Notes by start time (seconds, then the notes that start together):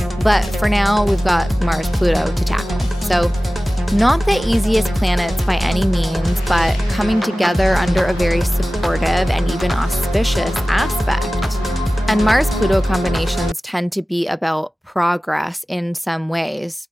0.10 F1 F3, closed hi-hat
0.21 F3, kick, closed hi-hat, shaker
0.32 F1 G#3, snare, closed hi-hat
0.42 F1 F#3, snare, open hi-hat, shaker
0.54 F1 F3, closed hi-hat
0.64 F3, kick, cross-stick, closed hi-hat, tambourine, shaker
0.75 F1 F3, closed hi-hat, tambourine
0.86 G#3, open hi-hat, tambourine, shaker
0.97 F1 F#3, cross-stick, closed hi-hat, tambourine
1.07 F3, kick, snare, closed hi-hat, tambourine, shaker
1.18 F3, closed hi-hat
1.29 F1 F3, cross-stick, open hi-hat, tambourine, shaker
1.40 F1 G#3, closed hi-hat, tambourine
1.50 F#3, kick, closed hi-hat, tambourine, shaker
1.61 F1 F3, cross-stick, closed hi-hat
1.72 F3, open hi-hat, tambourine, shaker
1.83 F1 F3, snare, closed hi-hat, tambourine
1.93 G#3, kick, cross-stick, snare, closed hi-hat, tambourine, shaker
2.05 F1 F#3, closed hi-hat
2.15 F1 F3, open hi-hat, tambourine, shaker
2.26 F1 F3, cross-stick, closed hi-hat, tambourine
2.37 F3, kick, closed hi-hat, tambourine, shaker
2.48 F1 G#3, closed hi-hat, tambourine
2.58 F#3, cross-stick, open hi-hat, tambourine, shaker
2.69 F1 F3, closed hi-hat, tambourine
2.79 kick, snare, closed hi-hat, open hi-hat, tambourine
2.91 F3, cross-stick, closed hi-hat
3.01 F1 G#3, open hi-hat, tambourine, shaker
3.13 F1 F#3, closed hi-hat, tambourine
3.23 F3, kick, cross-stick, closed hi-hat, tambourine, shaker
3.34 F1 F3, closed hi-hat
3.44 F3, kick, open hi-hat, tambourine, shaker
3.55 F1 G#3, cross-stick, snare, closed hi-hat, tambourine
3.66 F#3, kick, snare, closed hi-hat, tambourine, shaker
3.77 F1 F3, closed hi-hat
3.88 F1 F3, cross-stick, snare, open hi-hat, tambourine, shaker
3.98 F1 F3, snare, closed hi-hat, tambourine
4.09 G#3, kick, closed hi-hat, tambourine, shaker
4.21 F1 F#3, cross-stick, closed hi-hat, tambourine
4.31 F3, open hi-hat, tambourine, shaker
4.42 F1 F3, closed hi-hat, tambourine
4.52 F3, kick, cross-stick, snare, closed hi-hat, tambourine, shaker
4.64 G#3, closed hi-hat
4.73 F1 F#3, open hi-hat, tambourine, shaker
4.85 F1 F3, cross-stick, closed hi-hat, tambourine
4.95 F3, kick, closed hi-hat, tambourine, shaker
5.07 F1 F3, closed hi-hat
5.17 G#3, cross-stick, open hi-hat, tambourine, shaker
5.28 F1 F#3, snare, closed hi-hat, tambourine
5.39 F3, kick, snare, closed hi-hat, tambourine, shaker
5.50 F1 F3, cross-stick, closed hi-hat
5.60 F1 F3, open hi-hat, tambourine, shaker
5.72 F1 G#3, closed hi-hat, tambourine
5.81 F#3, kick, cross-stick, closed hi-hat, tambourine, noise sweep, shaker
5.93 F1 F3, closed hi-hat, tambourine
6.04 F3, open hi-hat, tambourine, shaker
6.15 F1 F3, cross-stick, closed hi-hat, tambourine
6.24 G#3, kick, snare, closed hi-hat, open hi-hat, tambourine
6.36 F#3, closed hi-hat
6.46 F1 F3, cross-stick, open hi-hat, tambourine, shaker
6.58 F1 F3, closed hi-hat, tambourine
6.68 F3, kick, closed hi-hat, tambourine, shaker
6.79 F1 G#3, cross-stick, closed hi-hat, tambourine
6.90 F#3, kick, open hi-hat, tambourine
7.01 F1 F3, closed hi-hat, tambourine
7.12 F3
7.23 F3, clap
7.33 G#3
7.44 F#3, clap
7.55 F3 C4, kick, closed hi-hat, crash, tambourine, impact, shaker
7.66 F1 G#3 G#4, closed hi-hat, tambourine
7.75 F#3, cross-stick, open hi-hat, tambourine, shaker
7.87 F1 F3, closed hi-hat, tambourine
7.98 kick, snare, clap, closed hi-hat, tambourine, shaker
8.09 F3, cross-stick, closed hi-hat
8.19 F1 G#3, open hi-hat, tambourine, shaker
8.31 F1 F#3, closed hi-hat, tambourine
8.41 F3, kick, cross-stick, closed hi-hat, tambourine, shaker
8.52 F1 F3, closed hi-hat
8.58 F5
8.63 F3, open hi-hat, tambourine, shaker
8.74 F1 G#3, cross-stick, snare, closed hi-hat, tambourine
8.84 F#3, kick, snare, clap, closed hi-hat, tambourine, shaker
8.94 F1 F3 C6, closed hi-hat, tambourine
9.05 F1 F3, cross-stick, open hi-hat, tambourine, shaker
9.17 F1 F3, closed hi-hat, tambourine
9.27 G#3, kick, closed hi-hat, tambourine, shaker
9.38 F1 F#3, cross-stick, closed hi-hat, tambourine
9.49 F3, open hi-hat, tambourine, shaker
9.60 F1 F3, clap, closed hi-hat, tambourine
9.70 F3, kick, cross-stick, snare, clap, closed hi-hat, open hi-hat
9.82 G#3, closed hi-hat
9.92 F1 F#3, open hi-hat, tambourine, shaker
10.03 F1 F3, cross-stick, closed hi-hat, tambourine
10.13 F3, kick, closed hi-hat, tambourine, shaker
10.25 F1 F3, closed hi-hat
10.35 G#3, kick, cross-stick, open hi-hat, tambourine, shaker
10.46 F1 F#3, snare, closed hi-hat, tambourine
10.56 F3, kick, snare, clap, closed hi-hat, tambourine, shaker
10.68 F1 F3, cross-stick, closed hi-hat, tambourine
10.78 F1 F3, snare, open hi-hat, tambourine, shaker
10.89 F1 G#3, snare, closed hi-hat, tambourine
11.00 F#3, kick, cross-stick, closed hi-hat, tambourine, shaker
11.11 F1 F3, closed hi-hat, tambourine
11.21 F3, open hi-hat, tambourine, shaker
11.33 F1 F3, cross-stick, closed hi-hat, tambourine
11.43 G#3, kick, snare, clap, closed hi-hat, tambourine, shaker
11.54 F#3, closed hi-hat
11.65 F1 F3, cross-stick, open hi-hat, tambourine, shaker
11.76 F1 F3, closed hi-hat, tambourine
11.86 F3, kick, closed hi-hat, tambourine, shaker
11.97 F1 G#3, cross-stick, closed hi-hat
12.08 F#3, open hi-hat, tambourine, shaker
12.19 F1 F3, snare, closed hi-hat, tambourine
12.29 F3, kick, cross-stick, snare, clap, closed hi-hat, tambourine, shaker
12.40 F1 F3 F6, closed hi-hat, tambourine
12.51 F1 G#3, open hi-hat, tambourine, shaker
12.62 F1 F#3, cross-stick, closed hi-hat, tambourine
12.72 F3, kick, closed hi-hat, tambourine, shaker
12.84 F1 F3, closed hi-hat, tambourine
12.94 F3, cross-stick, open hi-hat, tambourine, shaker
13.05 F1 G#3, clap, closed hi-hat, tambourine
13.16 F#3, kick, snare, clap, closed hi-hat, open hi-hat, tambourine
13.27 F3, cross-stick, closed hi-hat
13.37 F1 F3, open hi-hat, tambourine, shaker
13.49 F1 F3, closed hi-hat, tambourine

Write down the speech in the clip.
But for now, we've got Mars Pluto to tackle. So, not the easiest planets by any means, but coming together under a very supportive and even auspicious aspect. And Mars Pluto combinations tend to be about progress in some ways.